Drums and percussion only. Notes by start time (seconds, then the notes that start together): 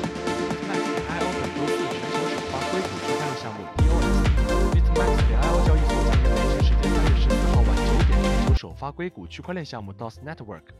0.04 kick, snare, closed hi-hat
0.15 snare, closed hi-hat
0.27 snare, open hi-hat
0.39 snare, closed hi-hat
0.50 kick, snare, closed hi-hat
0.62 snare
0.74 snare, open hi-hat
0.86 snare, closed hi-hat
0.97 kick, snare, closed hi-hat
1.09 snare
1.21 snare, open hi-hat
1.32 snare, closed hi-hat
1.44 kick, snare, closed hi-hat
1.56 snare
1.68 snare, open hi-hat
1.79 snare, closed hi-hat
1.91 kick, snare, closed hi-hat
1.97 snare
2.03 snare, closed hi-hat
2.09 snare
2.14 snare, open hi-hat
2.20 snare
2.26 snare, closed hi-hat
2.32 snare
2.38 kick, snare, closed hi-hat
2.44 snare
2.50 snare, closed hi-hat
2.55 snare
2.61 snare, open hi-hat
2.67 snare
2.73 snare, closed hi-hat
2.79 snare
2.85 kick, snare, closed hi-hat
2.91 snare
2.96 snare, closed hi-hat
3.02 snare
3.08 snare, open hi-hat
3.14 snare
3.20 snare, closed hi-hat
3.26 snare
3.32 high tom
3.43 high tom
3.55 mid tom
3.67 mid tom
3.79 kick, closed hi-hat, crash
3.90 clap, closed hi-hat
4.02 open hi-hat
4.14 closed hi-hat
4.25 kick, clap, closed hi-hat
4.49 open hi-hat
4.61 closed hi-hat
4.72 kick, closed hi-hat
4.96 open hi-hat
5.07 closed hi-hat
5.19 kick, clap, closed hi-hat
5.43 open hi-hat
5.54 closed hi-hat
5.66 kick, closed hi-hat
5.78 clap, closed hi-hat
5.89 open hi-hat
6.01 closed hi-hat
6.13 kick, clap, closed hi-hat
6.36 open hi-hat
6.48 closed hi-hat
6.60 kick, closed hi-hat
6.71 clap
6.83 open hi-hat
6.95 closed hi-hat
7.06 kick, clap, closed hi-hat
7.30 open hi-hat
7.42 closed hi-hat
7.53 kick, closed hi-hat
7.65 clap, closed hi-hat
7.77 open hi-hat
7.89 closed hi-hat
8.00 kick, clap, closed hi-hat
8.24 open hi-hat
8.36 closed hi-hat
8.47 kick, closed hi-hat